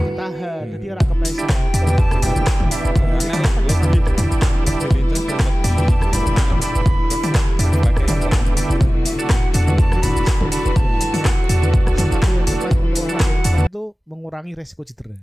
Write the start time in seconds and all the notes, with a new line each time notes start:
Already playing: F#5
1.00 E1 D3 G3 B3 E4, kick, muted conga, high conga, low conga, shaker
1.14 E4
1.25 E4, open hi-hat, muted conga, shaker
1.38 D4 E4 G4, shaker
1.49 G5, kick, cross-stick, clap, muted conga, high conga, shaker
1.63 G4
1.74 E2 D4 E4 G4, open hi-hat, muted conga, shaker
1.87 B4, high conga, shaker
1.98 A5, kick, shaker
2.11 G4, cross-stick, muted conga, shaker
2.22 E1 D4 E4 G4 G5, open hi-hat, low conga, shaker
2.35 E1, muted conga, high conga, shaker
2.47 kick, cross-stick, clap, shaker
2.60 G1 E4, mid tom, muted conga, low conga
2.71 D4 E4 G4 E5, open hi-hat, shaker
2.84 E1 B4, shaker
2.95 E1, kick, muted conga, high conga, low conga, shaker
3.09 E4
3.20 E4, open hi-hat, muted conga, shaker
3.33 D4 E4 G4, open hi-hat, mid tom, shaker
3.44 kick, cross-stick, clap, muted conga, high conga, shaker
3.58 G4
3.69 E2 D4 E4 G4, open hi-hat, muted conga, shaker
3.82 B4, high conga, shaker
3.93 kick, shaker
4.06 B1 G4, cross-stick, muted conga, shaker
4.18 E2 D4 E4 G4, open hi-hat, mid tom, high conga, low conga, shaker
4.31 G1, muted conga, shaker
4.42 kick, cross-stick, clap, low conga, shaker
4.55 E4, muted conga
4.67 E1 D4 E4 G4, open hi-hat, high conga, shaker
4.79 B4, shaker
4.90 E1 A3, kick, muted conga, high conga, low conga, shaker
5.04 E4
5.15 E4, open hi-hat, muted conga, shaker
5.28 D4 E4 G4, shaker
5.39 G5, kick, cross-stick, clap, muted conga, high conga, shaker
5.53 G4
5.64 E2 D4 E4 G4, open hi-hat, muted conga, shaker
5.77 B4, high conga, shaker
5.88 A5, kick, shaker
6.01 G4, cross-stick, muted conga, shaker
6.13 E1 D4 E4 G4 B5, open hi-hat, low conga, shaker
6.26 E1, muted conga, high conga, shaker
6.37 kick, cross-stick, clap, shaker
6.50 G1 E4, mid tom, muted conga, low conga
6.62 D4 E4 G4 B5, open hi-hat, shaker
6.75 E1 B4, shaker
6.86 E1, kick, muted conga, high conga, low conga, shaker
6.99 E4
7.10 E4, open hi-hat, muted conga, shaker
7.23 D4 E4 G4, open hi-hat, mid tom, shaker
7.35 kick, cross-stick, clap, muted conga, high conga, shaker
7.48 G4
7.59 E2 D4 E4 G4, open hi-hat, muted conga, shaker
7.72 B4, high conga, shaker
7.83 kick, shaker
7.96 B1 G4, cross-stick, muted conga, shaker
8.07 E1 D4 E4 G4 D5, open hi-hat, mid tom, high conga, low conga, shaker
8.21 B4, muted conga, shaker
8.32 B3, kick, cross-stick, clap, low conga, shaker
8.45 B4, muted conga, shaker
8.56 D4 E4 G4, open hi-hat, high conga, shaker
8.70 E1 E4, shaker
8.81 E1 F#3 F#4, kick, muted conga, high conga, low conga, shaker
8.94 E4
9.05 E4 E5, open hi-hat, muted conga, shaker
9.19 D4 F#4 A4, shaker
9.29 F#5, kick, cross-stick, clap, muted conga, high conga, shaker
9.43 F#4
9.54 E2 D4 F#4 A4 F#5, open hi-hat, muted conga, shaker
9.67 B4, high conga, shaker
9.78 A5, kick, shaker
9.92 F#4, cross-stick, muted conga, shaker
10.02 E1 D4 E4 F#4 A4 B5, open hi-hat, low conga, shaker
10.16 E1, muted conga, high conga, shaker
10.27 kick, cross-stick, clap, shaker
10.40 E1 E4, mid tom, muted conga, low conga
10.52 D4 F#4 A4 B5, open hi-hat, shaker
10.65 E1 B4, shaker
10.76 E1 A5, kick, muted conga, high conga, low conga, shaker
10.89 E4
11.01 E4, open hi-hat, muted conga, shaker
11.14 D4 F#4 A4, open hi-hat, mid tom, shaker
11.25 F#5, kick, cross-stick, clap, muted conga, high conga, shaker
11.38 F#4
11.49 E2 D4 F#4 A4, open hi-hat, muted conga, shaker
11.62 B4, high conga, shaker
11.74 kick, shaker
11.87 B1 F#4, cross-stick, muted conga, shaker
11.97 E2 D4 E4 F#4 A4, open hi-hat, mid tom, high conga, low conga, shaker
12.11 E1, muted conga, shaker
12.22 F#4, kick, cross-stick, clap, low conga, shaker
12.36 E4, muted conga
12.47 E1 D4 F#4 A4, open hi-hat, high conga, shaker
12.60 B4, shaker
12.70 E1 E4, kick, muted conga, high conga, low conga, shaker
12.85 E4
12.95 E4, open hi-hat, muted conga, shaker
13.09 D4 F#4 A4, shaker
13.20 F#5, kick, cross-stick, clap, muted conga, high conga, shaker
13.33 F#4
13.44 E2 D4 F#4 A4, open hi-hat, muted conga, shaker
13.58 B4, high conga, shaker